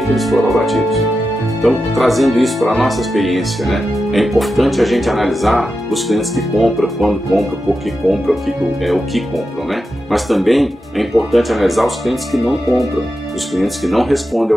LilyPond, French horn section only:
\new Staff \with { instrumentName = "French horn section" } { \time 4/4 \key d \minor \tempo 4 = 67 r4. e'4. a'4 | gis'4 g'4 eis'2 | d'4 cis'2 r4 | d'1 | }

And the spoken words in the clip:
que eles foram abatidos. Então, trazendo isso para a nossa experiência, né, é importante a gente analisar os clientes que compram, quando compram, por que compram, o que, é, o que compram, né? Mas também é importante analisar os clientes que não compram, os clientes que não respondem